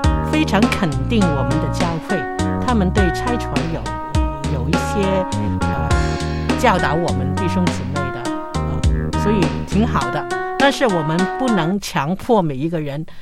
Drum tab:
CC |----------|----------|x---------|----------|
HH |xxxxxxxxxx|xxxxxxxxxx|xxxxxxxxxx|xxxxxxxxxx|
SD |--o-ooo---|--o--oo--o|--o---o---|--oo--o-o-|
BD |o---------|o---o-----|o---------|o---------|